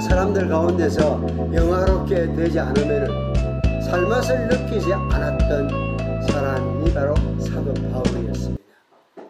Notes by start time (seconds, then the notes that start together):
Already playing: A5
0.10 F#2 A3 C4 E4 F#4, kick, ride
0.40 ride
0.69 ride
0.98 E2, snare, ride
1.28 ride
1.57 kick, snare, ride
1.87 D2, kick, ride
2.16 ride
2.46 ride
2.75 C2 E5, snare, ride
3.05 D5, ride
3.35 E5, kick, snare, ride
3.63 A1 B3 C#4 E4 G4 E5, kick, ride
3.93 C#5, ride
4.23 E5, ride
4.51 C#2 E5, snare, ride
4.81 C#5, ride
5.10 E5, kick, ride
5.39 A1 E5, kick, ride
5.69 C#5, ride
5.98 E5, ride
6.28 G1 C#5, snare, ride
6.57 ride
6.86 kick, snare, ride
7.16 A1 G3 B3 C#4 E4, kick, ride
7.46 ride
7.76 ride
8.04 B1, snare, ride
8.34 ride